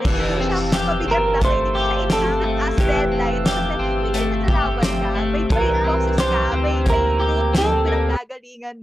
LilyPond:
<<
  \new Staff \with { instrumentName = "Tonewheel organ" } { \time 4/4 \key f \major \tempo 4 = 88 << { <f'' a'' e'''>1~ | <f'' a'' e'''>1 | <c'' g'' e'''>1 | } \\ { g'1~ | g'1~ | g'1 | } >> }
  \new Staff \with { instrumentName = "Clean electric guitar" } { \time 4/4 \key f \major r4. bes'8 c''4 a'4 | g'2 r2 | bes'4 c''4 bes'4 a'4 | }
  \new Staff \with { instrumentName = "Clean electric guitar" } { \time 4/4 \key f \major e8 c'8 g'8 c'8 a8 g'8 c'8 a8 | e8 c'8 g'8 c'8 a8 g'8 c'8 a8 | e8 c'8 g'8 c'8 bes8 g'8 c'8 bes8 | }
  \new Staff \with { instrumentName = "Sub bass" } { \clef bass \time 4/4 \key f \major f,,4. g,,2~ g,,8 | f,,4. g,,2~ g,,8 | c,4. d,2~ d,8 | }
  \new DrumStaff \with { instrumentName = "Drums" } \drummode { \time 4/4 <cymc bd>4 <hh sn>4 <hh bd>4 <hh sn>4 | <hh bd>4 <hh sn>4 hh8 bd8 <hh sn>4 | <hh bd>4 <hh sn>4 <hh bd>4 <hh sn>4 | }
>>